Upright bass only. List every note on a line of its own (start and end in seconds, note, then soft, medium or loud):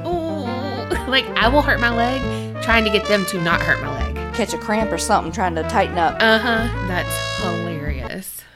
0.12 0.87 G2 medium
0.93 1.38 D2 medium
1.41 2.17 A1 medium
2.22 2.67 A2 medium
2.70 3.46 D2 medium
3.51 3.96 A1 medium
3.99 4.75 D2 medium
4.80 5.25 D2 medium
5.29 6.04 E2 medium
6.10 6.55 E2 medium
6.58 7.33 A1 loud
7.38 7.83 A2 medium
7.87 8.07 D2 loud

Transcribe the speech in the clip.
Oh, like I will hurt my leg trying to get them to not hurt my leg. Catch a cramp or something trying to tighten up. Uh huh. That's hilarious.